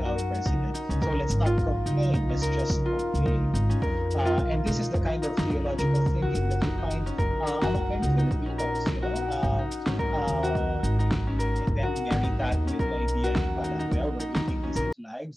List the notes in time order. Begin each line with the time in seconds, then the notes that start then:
Already playing: F#2 C#4 D#4 A#4
0.05 F#4
0.18 cabasa
0.34 cabasa
0.46 C#2 D#4, kick, cabasa
0.74 D#4, cabasa
0.89 C#2 C#4, cabasa
1.02 A#4, kick, cabasa
1.30 G#1, cabasa
1.46 F4, cabasa
1.58 kick, cabasa
1.86 C#2 D#4, cabasa
2.03 cabasa
2.14 D#4, kick, cabasa
2.29 C#4
2.42 A#4, cabasa
2.59 cabasa
2.70 C#2, kick, cabasa
2.85 F4
2.99 cabasa
3.14 C#2, cabasa
3.26 D#4, kick, cabasa
3.53 G#1 D#4, cabasa
3.69 C#4, cabasa
3.82 F2 A#4, kick, cabasa
4.11 cabasa
4.25 F4, cabasa
4.38 B1, kick, cabasa
4.66 B1 D#4, cabasa
4.83 cabasa
4.94 F#1, kick, cabasa
5.22 D#4, cabasa
5.38 F#1 D#4, snare, cabasa
5.50 kick, cabasa
5.66 C#4
5.78 C#2 A#4, cabasa
5.95 cabasa
6.06 kick, cabasa
6.22 F#4
6.35 F#1, cabasa
6.51 cabasa
6.62 D#4, kick, snare, cabasa
6.78 D#4
6.91 cabasa
7.06 C#4, cabasa
7.18 F#1 A#4, kick, cabasa
7.47 cabasa
7.62 F#1 F#4, snare, cabasa
7.75 kick, cabasa
8.02 C#2 D#4, cabasa
8.18 D#4, cabasa
8.31 A#1, kick, cabasa
8.46 C#4
8.58 A#4, cabasa
8.75 cabasa
8.87 kick, snare, cabasa
9.02 F#4
9.16 cabasa
9.32 cabasa
9.43 G#1 D#4, kick, cabasa
9.59 D#4
9.72 cabasa
9.87 G#1 C#4, snare, cabasa
9.99 A#4, kick, cabasa
10.27 D#2, cabasa
10.43 F#4, cabasa
10.55 kick, cabasa
10.83 G#1 D#4, cabasa
10.99 D#4, cabasa
11.11 kick, snare, cabasa
11.27 C#4
11.39 A#4, cabasa
11.56 cabasa
11.67 G#1, kick, cabasa
11.83 F#4
11.96 cabasa
12.11 G#1, snare, cabasa
12.23 D#4, kick, cabasa
12.39 D#4
12.51 D#2, cabasa
12.67 C#4, cabasa
12.79 B1 A#4, kick, cabasa
13.08 cabasa
13.24 F#4, cabasa
13.36 D#2, kick, snare, cabasa
13.64 D#4, cabasa
13.79 D#4, cabasa
13.91 D#2, kick, cabasa
14.19 D#4, cabasa
14.35 D#2 D#4, snare, cabasa
14.48 kick, cabasa
14.64 C#4
14.76 A#1 A#4, cabasa